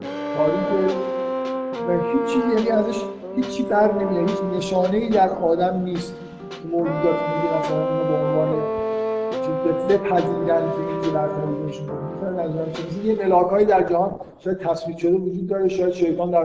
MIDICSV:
0, 0, Header, 1, 5, 480
1, 0, Start_track
1, 0, Key_signature, -2, "major"
1, 0, Tempo, 847458
1, 11, Time_signature, 4, 2, 24, 8
1, 7587, End_track
2, 0, Start_track
2, 0, Title_t, "Grand piano"
2, 0, Program_c, 0, 0
2, 0, Control_c, 0, 64, 127
2, 19, Control_c, 0, 64, 0
2, 120, Control_c, 0, 64, 127
2, 334, Note_on_c, 0, 53, 46
2, 343, Note_on_c, 0, 58, 42
2, 345, Note_on_c, 0, 60, 41
2, 353, Note_on_c, 0, 62, 41
2, 363, Note_on_c, 0, 67, 47
2, 1295, Note_off_c, 0, 60, 0
2, 1303, Note_off_c, 0, 62, 0
2, 1304, Note_on_c, 0, 60, 37
2, 1311, Note_on_c, 0, 62, 33
2, 1318, Note_on_c, 0, 65, 32
2, 1326, Note_on_c, 0, 69, 41
2, 1933, Note_off_c, 0, 53, 0
2, 1936, Note_off_c, 0, 60, 0
2, 1938, Note_off_c, 0, 58, 0
2, 1940, Note_off_c, 0, 62, 0
2, 1943, Note_off_c, 0, 65, 0
2, 1943, Control_c, 0, 64, 0
2, 1948, Note_off_c, 0, 67, 0
2, 1948, Note_off_c, 0, 69, 0
2, 2052, Control_c, 0, 64, 127
2, 2255, Note_on_c, 0, 55, 48
2, 2261, Note_on_c, 0, 58, 41
2, 2268, Note_on_c, 0, 62, 40
2, 2277, Note_on_c, 0, 64, 44
2, 2283, Note_on_c, 0, 67, 52
2, 2880, Note_off_c, 0, 55, 0
2, 2889, Note_on_c, 0, 55, 42
2, 2890, Note_off_c, 0, 58, 0
2, 2897, Note_off_c, 0, 62, 0
2, 2898, Note_on_c, 0, 58, 38
2, 2900, Control_c, 0, 64, 0
2, 2902, Note_off_c, 0, 64, 0
2, 2902, Note_on_c, 0, 61, 39
2, 2905, Note_off_c, 0, 67, 0
2, 2914, Note_on_c, 0, 63, 41
2, 2921, Note_on_c, 0, 65, 46
2, 2993, Control_c, 0, 64, 127
2, 3382, Note_on_c, 0, 70, 40
2, 3624, Note_on_c, 0, 67, 39
2, 3751, Note_off_c, 0, 70, 0
2, 3843, Note_off_c, 0, 55, 0
2, 3844, Note_on_c, 0, 53, 44
2, 3848, Note_off_c, 0, 58, 0
2, 3849, Note_off_c, 0, 61, 0
2, 3852, Note_on_c, 0, 57, 41
2, 3853, Control_c, 0, 64, 0
2, 3855, Note_off_c, 0, 63, 0
2, 3859, Note_off_c, 0, 65, 0
2, 3862, Note_on_c, 0, 60, 39
2, 3868, Note_on_c, 0, 62, 41
2, 3874, Note_on_c, 0, 65, 50
2, 3947, Control_c, 0, 64, 127
2, 3950, Note_off_c, 0, 67, 0
2, 4643, Note_off_c, 0, 60, 0
2, 4645, Note_off_c, 0, 62, 0
2, 4650, Note_off_c, 0, 65, 0
2, 4652, Note_on_c, 0, 60, 39
2, 4654, Note_on_c, 0, 62, 35
2, 4658, Note_on_c, 0, 65, 36
2, 4663, Note_on_c, 0, 67, 41
2, 5752, Note_on_c, 0, 51, 50
2, 5758, Note_off_c, 0, 53, 0
2, 5761, Note_on_c, 0, 58, 45
2, 5762, Note_off_c, 0, 57, 0
2, 5762, Note_off_c, 0, 60, 0
2, 5764, Note_off_c, 0, 62, 0
2, 5766, Note_off_c, 0, 65, 0
2, 5766, Control_c, 0, 64, 0
2, 5768, Note_off_c, 0, 67, 0
2, 5770, Note_on_c, 0, 60, 43
2, 5776, Note_on_c, 0, 62, 44
2, 5779, Note_on_c, 0, 67, 52
2, 5877, Control_c, 0, 64, 127
2, 6252, Note_on_c, 0, 70, 38
2, 6491, Note_on_c, 0, 72, 39
2, 6627, Note_off_c, 0, 70, 0
2, 6718, Note_off_c, 0, 51, 0
2, 6723, Note_off_c, 0, 58, 0
2, 6725, Note_off_c, 0, 60, 0
2, 6729, Note_off_c, 0, 67, 0
2, 6730, Note_off_c, 0, 62, 0
2, 6730, Control_c, 0, 64, 0
2, 6733, Note_on_c, 0, 57, 44
2, 6733, Note_on_c, 0, 60, 42
2, 6734, Note_on_c, 0, 53, 46
2, 6738, Note_on_c, 0, 63, 42
2, 6738, Note_on_c, 0, 67, 50
2, 6825, Note_off_c, 0, 72, 0
2, 6838, Control_c, 0, 64, 127
2, 7223, Note_on_c, 0, 72, 36
2, 7462, Note_on_c, 0, 69, 38
2, 7587, Note_off_c, 0, 53, 0
2, 7587, Note_off_c, 0, 57, 0
2, 7587, Note_off_c, 0, 60, 0
2, 7587, Note_off_c, 0, 63, 0
2, 7587, Note_off_c, 0, 67, 0
2, 7587, Note_off_c, 0, 69, 0
2, 7587, Note_off_c, 0, 72, 0
2, 7587, End_track
3, 0, Start_track
3, 0, Title_t, "Tenor saxophone"
3, 0, Program_c, 1, 66
3, 19, Note_on_c, 1, 62, 88
3, 521, Note_on_c, 1, 60, 79
3, 529, Note_off_c, 1, 62, 0
3, 994, Note_on_c, 1, 58, 79
3, 1002, Note_off_c, 1, 60, 0
3, 1488, Note_on_c, 1, 55, 65
3, 1497, Note_off_c, 1, 58, 0
3, 1796, Note_off_c, 1, 55, 0
3, 1826, Note_on_c, 1, 55, 71
3, 3216, Note_off_c, 1, 55, 0
3, 3881, Note_on_c, 1, 62, 88
3, 4355, Note_on_c, 1, 60, 84
3, 4363, Note_off_c, 1, 62, 0
3, 4828, Note_on_c, 1, 57, 89
3, 4837, Note_off_c, 1, 60, 0
3, 5290, Note_on_c, 1, 60, 80
3, 5298, Note_off_c, 1, 57, 0
3, 5625, Note_on_c, 1, 55, 77
3, 5633, Note_off_c, 1, 60, 0
3, 7060, Note_off_c, 1, 55, 0
3, 7587, End_track
4, 0, Start_track
4, 0, Title_t, "Upright bass"
4, 0, Program_c, 2, 32
4, 8, Note_on_c, 2, 34, 66
4, 953, Note_off_c, 2, 34, 0
4, 975, Note_on_c, 2, 29, 67
4, 1912, Note_off_c, 2, 29, 0
4, 1934, Note_on_c, 2, 28, 69
4, 2390, Note_off_c, 2, 28, 0
4, 2412, Note_on_c, 2, 40, 68
4, 2869, Note_off_c, 2, 40, 0
4, 2894, Note_on_c, 2, 39, 72
4, 3823, Note_off_c, 2, 39, 0
4, 3843, Note_on_c, 2, 38, 73
4, 4774, Note_off_c, 2, 38, 0
4, 4796, Note_on_c, 2, 33, 72
4, 5253, Note_off_c, 2, 33, 0
4, 5273, Note_on_c, 2, 35, 69
4, 5734, Note_off_c, 2, 35, 0
4, 5760, Note_on_c, 2, 36, 75
4, 6378, Note_off_c, 2, 36, 0
4, 6409, Note_on_c, 2, 39, 51
4, 6554, Note_off_c, 2, 39, 0
4, 6568, Note_on_c, 2, 42, 51
4, 6714, Note_off_c, 2, 42, 0
4, 6727, Note_on_c, 2, 41, 72
4, 7514, Note_off_c, 2, 41, 0
4, 7549, Note_on_c, 2, 33, 55
4, 7587, Note_off_c, 2, 33, 0
4, 7587, End_track
5, 0, Start_track
5, 0, Title_t, "Drums"
5, 10, Note_on_c, 9, 36, 58
5, 11, Note_on_c, 9, 25, 30
5, 11, Note_on_c, 9, 38, 23
5, 11, Note_on_c, 9, 51, 53
5, 67, Note_off_c, 9, 36, 0
5, 67, Note_off_c, 9, 38, 0
5, 67, Note_off_c, 9, 51, 0
5, 499, Note_on_c, 9, 38, 39
5, 499, Note_on_c, 9, 44, 45
5, 555, Note_off_c, 9, 38, 0
5, 555, Note_off_c, 9, 44, 0
5, 819, Note_on_c, 9, 38, 24
5, 876, Note_off_c, 9, 38, 0
5, 979, Note_off_c, 9, 25, 0
5, 979, Note_on_c, 9, 25, 30
5, 979, Note_on_c, 9, 38, 24
5, 1035, Note_off_c, 9, 38, 0
5, 1455, Note_on_c, 9, 38, 40
5, 1455, Note_on_c, 9, 44, 45
5, 1512, Note_off_c, 9, 38, 0
5, 1512, Note_off_c, 9, 44, 0
5, 1935, Note_off_c, 9, 25, 0
5, 1935, Note_on_c, 9, 25, 27
5, 1935, Note_on_c, 9, 38, 25
5, 1992, Note_off_c, 9, 38, 0
5, 2420, Note_on_c, 9, 38, 38
5, 2420, Note_on_c, 9, 44, 53
5, 2477, Note_off_c, 9, 38, 0
5, 2477, Note_off_c, 9, 44, 0
5, 2737, Note_on_c, 9, 38, 25
5, 2794, Note_off_c, 9, 38, 0
5, 2895, Note_off_c, 9, 25, 0
5, 2895, Note_on_c, 9, 25, 27
5, 2895, Note_on_c, 9, 38, 26
5, 2952, Note_off_c, 9, 38, 0
5, 3369, Note_on_c, 9, 38, 38
5, 3369, Note_on_c, 9, 44, 51
5, 3426, Note_off_c, 9, 38, 0
5, 3426, Note_off_c, 9, 44, 0
5, 3685, Note_on_c, 9, 38, 23
5, 3742, Note_off_c, 9, 38, 0
5, 3843, Note_off_c, 9, 25, 0
5, 3843, Note_on_c, 9, 25, 32
5, 4323, Note_on_c, 9, 38, 42
5, 4323, Note_on_c, 9, 44, 55
5, 4379, Note_off_c, 9, 38, 0
5, 4379, Note_off_c, 9, 44, 0
5, 4797, Note_off_c, 9, 25, 0
5, 4797, Note_on_c, 9, 25, 33
5, 5276, Note_on_c, 9, 38, 37
5, 5276, Note_on_c, 9, 44, 43
5, 5332, Note_off_c, 9, 38, 0
5, 5332, Note_off_c, 9, 44, 0
5, 5598, Note_on_c, 9, 38, 22
5, 5655, Note_off_c, 9, 38, 0
5, 5761, Note_off_c, 9, 25, 0
5, 5761, Note_on_c, 9, 25, 29
5, 5761, Note_on_c, 9, 38, 26
5, 5817, Note_off_c, 9, 38, 0
5, 6245, Note_on_c, 9, 38, 41
5, 6245, Note_on_c, 9, 44, 43
5, 6302, Note_off_c, 9, 38, 0
5, 6302, Note_off_c, 9, 44, 0
5, 6730, Note_off_c, 9, 25, 0
5, 6730, Note_on_c, 9, 25, 29
5, 7217, Note_on_c, 9, 38, 41
5, 7217, Note_on_c, 9, 44, 48
5, 7273, Note_off_c, 9, 38, 0
5, 7273, Note_off_c, 9, 44, 0
5, 7587, Note_off_c, 9, 25, 0
5, 7587, End_track
0, 0, End_of_file